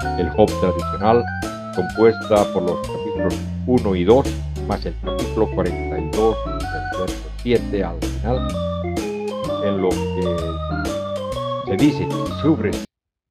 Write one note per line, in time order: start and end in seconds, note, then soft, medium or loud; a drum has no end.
0.00 0.47 D2 medium
0.00 0.29 D3 medium
0.00 0.29 C4 medium
0.00 0.30 F#4 medium
0.00 0.30 A#4 medium
0.00 kick soft
0.00 ride medium
0.05 0.33 F#5 loud
0.34 0.49 A4 medium
0.48 0.94 E2 medium
0.48 0.80 C5 medium
0.48 kick soft
0.48 snare medium
0.48 hi-hat pedal medium
0.48 ride medium
0.79 0.96 E5 loud
0.79 ride medium
0.95 1.41 F#2 medium
0.95 kick soft
1.00 1.28 F#5 medium
1.28 1.43 G5 loud
1.42 1.88 A2 medium
1.42 1.74 E5 medium
1.42 kick soft
1.42 snare medium
1.42 hi-hat pedal medium
1.42 ride medium
1.73 1.90 F#5 loud
1.73 ride medium
1.89 2.35 G2 medium
1.89 kick soft
1.89 ride medium
1.95 2.23 F5 medium
2.21 2.38 D#5 medium
2.21 snare soft
2.36 2.82 G#2 medium
2.36 kick soft
2.36 snare medium
2.36 hi-hat pedal medium
2.36 ride medium
2.42 2.69 D5 medium
2.67 ride soft
2.72 2.85 C5 loud
2.84 2.99 A#2 medium
2.84 kick soft
2.84 ride medium
2.89 3.16 A#4 medium
3.00 3.16 G2 medium
3.15 3.30 F2 medium
3.15 3.29 G3 medium
3.15 3.30 D4 medium
3.15 3.27 D4 loud
3.15 3.30 F4 medium
3.15 3.30 A#4 medium
3.30 3.77 F2 loud
3.30 kick soft
3.30 snare medium
3.30 hi-hat pedal medium
3.30 ride medium
3.77 4.24 E2 medium
3.77 kick soft
3.77 ride medium
4.09 snare soft
4.25 4.71 D2 medium
4.25 kick soft
4.25 snare medium
4.25 hi-hat pedal medium
4.25 ride medium
4.56 4.70 G3 medium
4.56 4.71 C#4 medium
4.56 4.71 F#4 medium
4.56 ride soft
4.71 5.18 A1 medium
4.71 kick soft
4.71 ride medium
5.03 5.18 G3 medium
5.03 5.18 C#4 medium
5.03 5.18 F#4 medium
5.07 5.21 C#5 loud
5.19 5.65 C#2 medium
5.19 kick soft
5.19 snare medium
5.19 hi-hat pedal medium
5.19 ride medium
5.24 5.52 A4 medium
5.52 5.67 E4 medium
5.66 6.12 D2 medium
5.66 5.95 D3 medium
5.66 5.95 F#3 medium
5.66 5.95 C#4 medium
5.66 5.95 E4 medium
5.66 kick soft
5.66 ride medium
5.71 5.99 F#4 medium
5.98 6.14 A4 medium
6.13 6.59 A1 medium
6.13 6.45 C#5 medium
6.13 kick soft
6.13 snare medium
6.13 hi-hat pedal medium
6.13 ride medium
6.45 6.59 D3 medium
6.45 6.59 F#3 medium
6.45 6.60 C#4 medium
6.45 6.60 E4 medium
6.45 6.61 E5 medium
6.60 6.90 F#1 medium
6.60 6.92 F#5 loud
6.60 kick soft
6.60 ride medium
6.92 7.00 F#1 soft
6.92 7.03 C#5 loud
6.92 snare soft
7.08 7.54 G#1 medium
7.08 kick soft
7.08 snare medium
7.08 hi-hat pedal medium
7.08 ride medium
7.39 ride medium
7.55 8.01 A#1 medium
7.55 7.83 G#3 medium
7.55 7.84 C4 medium
7.55 7.84 D4 medium
7.55 kick soft
7.55 ride medium
8.02 8.48 C2 medium
8.02 kick soft
8.02 snare medium
8.02 hi-hat pedal medium
8.02 ride medium
8.33 8.48 G#3 medium
8.33 8.48 C4 medium
8.33 8.48 D4 medium
8.33 8.51 D#5 loud
8.49 8.95 F2 medium
8.49 kick soft
8.49 ride medium
8.54 8.82 D5 medium
8.84 8.98 F4 medium
8.96 9.42 G#2 loud
8.96 kick soft
8.96 snare medium
8.96 hi-hat pedal medium
8.96 ride medium
9.02 9.29 G#4 medium
9.28 9.45 C5 loud
9.28 ride medium
9.43 9.89 G2 medium
9.43 9.71 D#3 medium
9.43 9.72 G3 medium
9.43 9.72 D4 medium
9.43 9.72 F4 medium
9.43 kick soft
9.43 ride medium
9.48 9.76 D5 loud
9.78 9.92 F4 medium
9.91 10.37 F2 medium
9.91 kick soft
9.91 snare medium
9.91 hi-hat pedal medium
9.91 ride medium
9.96 10.24 A#4 medium
10.22 10.39 D5 loud
10.22 ride soft
10.38 10.84 D#2 medium
10.38 10.70 D#5 medium
10.38 kick soft
10.38 ride medium
10.69 10.84 D#3 medium
10.69 10.84 G3 medium
10.69 10.84 D4 medium
10.69 10.84 F4 medium
10.69 10.86 F5 loud
10.85 11.31 G2 medium
10.85 11.17 D5 medium
10.85 kick soft
10.85 snare medium
10.85 hi-hat pedal medium
10.85 ride medium
11.16 11.32 C5 medium
11.16 ride medium
11.32 11.61 B2 medium
11.32 kick soft
11.32 ride medium
11.36 11.64 C#5 loud
11.63 11.71 B2 soft
11.63 11.81 F#4 medium
11.79 12.25 C#3 medium
11.79 kick soft
11.79 snare medium
11.79 hi-hat pedal medium
11.79 ride medium
11.84 12.12 A4 loud
12.10 12.24 A3 medium
12.10 12.24 C#4 medium
12.10 12.25 D#4 medium
12.10 12.27 C#5 loud
12.10 snare soft
12.10 ride medium
12.26 12.72 F#2 medium
12.26 kick soft
12.26 ride medium
12.31 12.48 D#5 loud
12.57 12.72 A3 medium
12.57 12.72 C#4 medium
12.57 12.72 D#4 medium
12.73 12.85 G#2 loud
12.73 kick soft
12.73 snare medium
12.73 hi-hat pedal medium
12.73 ride medium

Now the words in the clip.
el Job tradicional, compuesta por los capítulos 1 y 2, más el capítulo 42 del verso 7 al final, en lo que se dice que si sufres